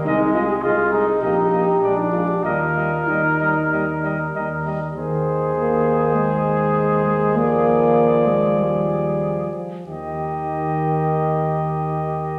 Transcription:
X:1
M:4/4
L:1/16
Q:1/4=96
K:Eb
V:1 name="Trumpet"
e2 e2 e2 e2 e2 e2 d2 d2 | e2 e2 e2 e2 e2 e2 e2 e2 | c16 | d12- d2 z2 |
e16 |]
V:2 name="Trumpet"
A,4 F2 E6 D4 | B12- B2 z2 | A16- | A12- A2 z2 |
G16 |]
V:3 name="French horn"
E2 F G A4 G4- G E F G | F4 E8 z4 | E,4 B,4 A,6 A,2 | B,6 A,2 G,6 F,2 |
E,16 |]
V:4 name="Trombone" clef=bass
A,2 A,2 A,2 A,2 B,2 B,2 A,2 A,2 | G,2 G,2 G,2 G,2 G,2 G,2 G,2 G,2 | E,16 | F,12- F,2 z2 |
E,16 |]
V:5 name="Tuba" clef=bass
C,,4 C,,4 B,,,4 B,,,4 | E,,4 E,,4 E,,4 E,,4 | E,,16- | E,,12- E,,2 z2 |
E,,16 |]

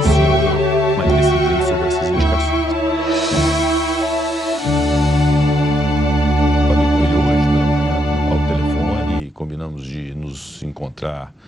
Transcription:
X:1
M:4/4
L:1/8
Q:1/4=52
K:D
V:1 name="Violin section"
c' a c' a c' a c' a | a8 |]
V:2 name="Violin section"
[eg] [ce] [eg] [ce] [eg] [ce] [eg] [ce] | [df]8 |]
V:3 name="Viola section"
G2 F2 E4 | D8 |]
V:4 name="Harp"
z8 | [D,A,DFd]8 |]
V:5 name="Harp"
[D,A,CG]8- | [D,A,CG]8 |]
V:6 name="Cello section" clef=bass
D,,2 D,,2 D,,2 D,,2 | D,,8 |]
V:7 name="Double bass section" clef=bass
D,,2 D,,2 D,,2 D,,2 | D,,8 |]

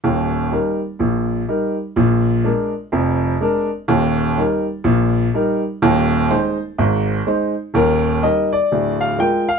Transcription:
X:1
M:4/4
L:1/8
Q:"Swing" 1/4=125
K:Eb
V:1 name="Grand piano"
z8 | z8 | z8 | z8 |
B2 e d2 f g f |]
V:2 name="Grand piano" clef=bass
[E,,,E,,]2 [G,EB]2 [B,,,B,,]2 [G,EB]2 | [B,,,B,,]2 [A,DB]2 [F,,,F,,]2 [A,DB]2 | [E,,,E,,]2 [G,EB]2 [B,,,B,,]2 [G,EB]2 | [E,,,E,,]2 [A,Ec]2 [A,,,A,,]2 [A,Ec]2 |
[E,,,E,,]2 [G,EB]2 [D,,,D,,]2 [A,FB]2 |]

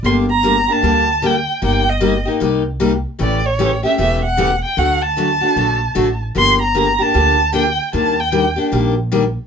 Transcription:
X:1
M:4/4
L:1/8
Q:"Swing" 1/4=152
K:Gm
V:1 name="Violin"
c' b2 a3 g2 | g e2 z4 z | d ^c2 =e e ^f2 g | ^f a6 z |
c' b2 a3 g2 | a g2 z4 z |]
V:2 name="Steel-string acoustic guitar"
[D,G,B,DG] z [D,G,B,DG] [B,DG] [D,G,B,DG] z [D,G,B,DG] z | [C,G,B,EG] z [C,G,B,EG] [B,EG] [C,G,B,EG] z [C,G,B,EG] z | [^C,=E,A,^CG] z [C,E,A,CG] [A,CG] [C,E,A,CG] z [C,E,A,CG] z | [D,^F,A,D^F] z [D,F,A,DF] [A,DF] [D,F,A,DF] z [D,F,A,DF] z |
[D,F,B,DG] z [D,F,B,DG] [B,DG] [D,F,B,DG] z [D,F,B,DG] z | [E,G,B,DG] z [E,G,B,DG] [B,DG] [E,G,B,DG] z [E,G,B,DG] z |]
V:3 name="Upright bass" clef=bass
G,,,4 D,,4 | G,,,4 C,,4 | A,,,4 =E,,,4 | D,,4 B,,,2 A,,,2 |
G,,,4 D,,4 | E,,4 B,,,4 |]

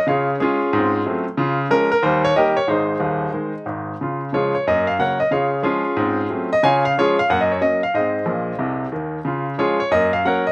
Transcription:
X:1
M:4/4
L:1/8
Q:"Swing" 1/4=182
K:Db
V:1 name="Grand piano"
[Adf]2 [DFA]4- [DFA] z | z2 B B c d [=GBe] d | [EAc]6 z2 | z2 [FAd] d e f [Bdg] e |
[Adf]2 [DFA]4- [DFA] e | [dfa] f [FAd] f (3g e d e f | [Ace]6 z2 | z2 [FAd] d e f [Bdg] e |]
V:2 name="Grand piano" clef=bass
[D,F]2 A,2 [A,,C]2 [G,=A,C]2 | [D,F]2 [F,A,D]2 [E,,=G,]2 [E,G,B,]2 | [A,,,A,,]2 [E,,,E,,]2 [E,A,]2 [A,,,A,,]2 | [D,F]2 [D,F,A,]2 [G,,B,]2 [D,G,B,]2 |
[D,F]2 [F,A,]2 [A,,C]2 [G,=A,C]2 | [D,F]2 [F,A,D]2 [G,,B,]2 [G,B,D]2 | [A,,C]2 [B,,,B,,]2 [C,,C,]2 [E,,E,]2 | [D,F]2 [F,A,D]2 [G,,B,]2 [G,B,D]2 |]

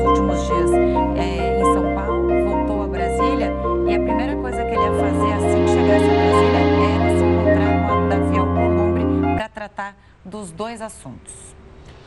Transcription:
X:1
M:7/8
L:1/8
Q:1/4=134
K:Cm
V:1 name="Flute"
c' f c' f b z2 | c' f c' f b z2 | c' f c' f b z2 | [K:Fdor] c' f c' f a e a |
c' f c' f a e a | c' f c' f a z a |]
V:2 name="Grand piano"
c d B e c G f | c d B e c G f | c d B e c G f | [K:Fdor] c d A e c G f |
c d A e c G f | c d A e c G f |]
V:3 name="Clarinet"
z6 z | z6 z | z6 z | [K:Fdor] A6- A- |
A6 z | z6 z |]
V:4 name="Violin section"
z6 z | z6 z | z6 z | [K:Fdor] [EA]6- [EA]- |
[EA]6 z | z6 z |]
V:5 name="Vibraphone"
D z F C D z B | D z F C D z B | D z F C D z B | [K:Fdor] A D z F C D z |
A D z F C D z | A D z F C D z |]
V:6 name="Double bass" clef=bass
C,,6- C,,- | C,,6- C,,- | C,,6- C,, | [K:Fdor] F,,6- F,,- |
F,,6- F,,- | F,,6- F,, |]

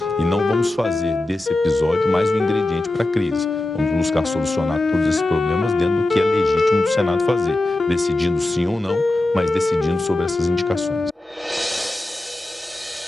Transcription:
X:1
M:4/4
L:1/8
Q:"Swing" 1/4=130
K:Fmix
V:1 name="Alto saxophone"
_A G F =E2 z B2 | A2 G2 F2 D2 | E2 C2 E2 _G2 | F2 A2 A c F2 |
G F4- F B2 | A2 G2 F2 D2 |]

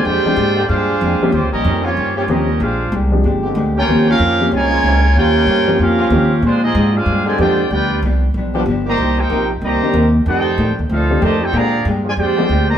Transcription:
X:1
M:4/4
L:1/8
Q:"Swing" 1/4=188
K:Bb
V:1 name="Trumpet section"
[Fcdg]4 [D_Acf]4 | [B,FGc] [_DGBe]2 [B,FG_d]2 [B,FGd] [DGBe]2 | [D_Acf]2 z4 z [FB_dg]- | [FB_dg] [_DGBf]3 [FBd_a]4 |
[FB_dg]4 [_DGBf]4 | [_A,DFc] [CF_Ae]2 [DAcf]2 [Fcd_a] [Fcdg]2 | [F=Bdg]2 z4 z [Gce_b]- | [Gceb] [EBcg]2 z [Gceb]3 z |
[EAcg]3 z [EAcf]2 [Gcea] [EAcg] | [_Adfb]2 z [Fcd_a] [Fcdg]3 [Gceb] |]
V:2 name="Hollow-body jazz guitar"
[B,,_A,DG] z [B,,A,DG] z [B,,A,DG] z [B,,A,DG] z | [E,_DGc] z [E,DGc] z [E,DGc] z [E,DGc] z | [B,,_A,DG] z [B,,A,DG] z [B,,A,DG] z [B,,A,DG] z | [E,_DGc] z [E,DGc] z [E,DGc] z [E,DGc] z |
[E,_DGc] z [E,DGc] z [E,DGc] z [E,DGc] z | [B,,_A,DG] z [B,,A,DG] z [B,,A,DG] z [B,,A,DG] z | [G,,F,=B,D] z [G,,F,B,D] z [G,,F,B,D] z [G,,F,B,D] z | [C,B,EG] z [C,B,EG] z [C,B,EG] z [C,B,EG] z |
[F,,E,A,D] z [F,,E,A,D] z [F,,E,A,D] z [F,,E,A,D] z | [B,,_A,DG] z [B,,A,DG] z [B,,A,DG] z [B,,A,DG] z |]
V:3 name="Grand piano"
z [F,_A,CDG] z4 z [F,B,C_DG] | z6 [F,B,C_DG] z | z3 [F,_A,CDG]3 z2 | [F,B,C_DG] z2 [F,B,CDG] z4 |
z3 [F,B,C_DG]3 [F,B,CDG] z | z6 [F,_A,CDG] z | z4 z [F,G,=B,DG] z2 | z4 z [E,B,CDG] z2 |
z4 z [E,A,CDG] z2 | z4 z [F,_A,CDG] z2 |]
V:4 name="Trombone section"
[D,_A,CG] z2 [D,A,CG] z4 | z3 [_D,G,CF] z [D,G,CG] z2 | z4 z [D,_A,CG]3 | z4 z [_D,F,_DF]3 |
[_D,G,_DF]3 z2 [D,G,CF] z2 | z4 z [D,_A,CG]3 | z4 z [F,=B,DG] z [E,_B,CG] | z2 [E,B,CG] z3 [E,B,CB] z |
[E,A,Gd]3 z3 [E,A,DG] z | [D,_A,CG] z4 [D,A,CG] z2 |]
V:5 name="Trombone section"
[_A,DG]4 [DF_A]4 | [_D,G,C] [G,B,E]2 [G,B,_D]2 [G,B,D] [G,B,E]2 | [_A,DF]2 z4 z [B,_DG]- | [B,_DG] [B,DF]3 [B,,_A,D]4 |
[B,_DG]4 [B,DF]4 | [F,_A,C] [F,A,E]2 [A,DF]2 [D,F,A,] [A,DG]2 | [=B,DG]2 z4 z [E,G,_B,]- | [E,G,B,] [B,EG]2 z [E,G,B,]3 z |
[CEG]3 z [A,CF]2 [C,E,A,] [CEG] | [D,F,B,]2 z [D,F,_A,] [A,DG]3 [E,G,B,] |]
V:6 name="Upright bass" clef=bass
F,, z _A,,2 G,,2 F,, z | (3E,, _D,, B,,, F,,2 G,,2 E,,2 | B,,,2 C,,2 G,,,2 D,,2 | E,,2 F,,2 C,,2 _D,,2 |
E,,2 G,,2 F,,2 E,,2 | B,,2 _A,,2 G,,2 F,,2 | D,,2 C,,2 =B,,,2 G,,,2 | C,,2 B,,,2 C,, z E,,2 |
F,,2 (3A,, F,, E,, D,,2 F,,2 | B,,2 G,,2 F,,2 D,,2 |]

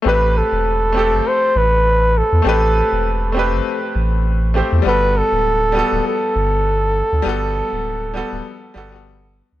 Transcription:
X:1
M:4/4
L:1/16
Q:"Swing 16ths" 1/4=100
K:Ador
V:1 name="Muted trumpet"
B2 A6 c2 B4 A2- | A6 z8 z2 | B2 A6 A8- | A12 z4 |]
V:2 name="Grand piano"
[A,CGB]6 [A,CGA]8- [A,CGA]2 | [A,CGB]6 [A,CGB]8 [A,CGc]2 | [G,B,FA]6 [G,B,FA]8- [G,B,FA]2 | [G,B,FA]6 [G,B,FA]4 [G,B,FA] [G,B,FA]4- [G,B,FA] |]
V:3 name="Sub bass" clef=bass
A,,,2 z E,,,4 G,,, z2 A,,,4 z E,, | A,,,2 z E,,,4 G,,, z2 A,,,4 z E,, | G,,,2 z D,,,3 z D,,, z2 G,,,4 z D,, | G,,,2 z D,,,3 z D,,, z2 G,,,4 z D,, |]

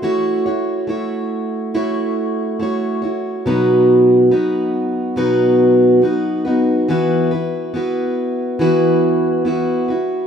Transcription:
X:1
M:4/4
L:1/8
Q:1/4=70
K:F#dor
V:1 name="Steel-string acoustic guitar"
[A,EFc] [EFc] [A,EFc]2 [A,EFc]2 [A,EFc] [EFc] | [B,,F,B,DFB]2 [B,DFB]2 [B,,F,B,DFB]2 [B,DFB] [B,DFB] | [E,B,EFB] [EFB] [B,EFB]2 [E,B,EFB]2 [B,EFB] [EFB] |]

